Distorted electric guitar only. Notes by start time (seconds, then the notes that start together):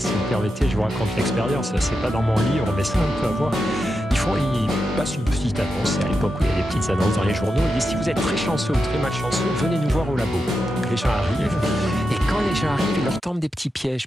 0.04 B2 F#3 B3
0.32 B2 F#3
0.61 B2 F#3
0.90 B2 F#3 B3
1.20 B2 F#3
1.49 B2 F#3
1.77 D2 A2 D3
2.08 D2 A2
2.37 D2 A2
2.66 D2 A2
2.95 D2 A2 D3
3.24 D2 A2
3.53 D2 A2 D3
3.82 D2 A2
4.11 G2 D3 G3
4.40 G2 D3
4.68 G2 D3 G3
4.96 G2 D3
5.26 G2 D3
5.55 G2 D3 G3
5.84 G2 D3
6.13 G2 D3
6.40 D2 A2 D3
6.71 D2 A2
7.00 D2 A2
7.28 D2 A2
7.57 D2 A2 D3
7.86 D2 A2
8.16 D2 A2 D3
8.45 D2 A2
8.73 B2 F#3 B3
9.03 B2 F#3
9.31 B2 F#3 B3
9.60 B2 F#3
9.88 B2 F#3
10.18 B2 F#3 B3
10.47 B2 F#3
10.76 B2 F#3
11.06 D2 A2 D3
11.34 D2 A2
11.64 D2 A2
11.93 D2 A2
12.19 D2 A2 D3
12.49 D2 A2
12.77 D2 A2 D3
13.08 D2 A2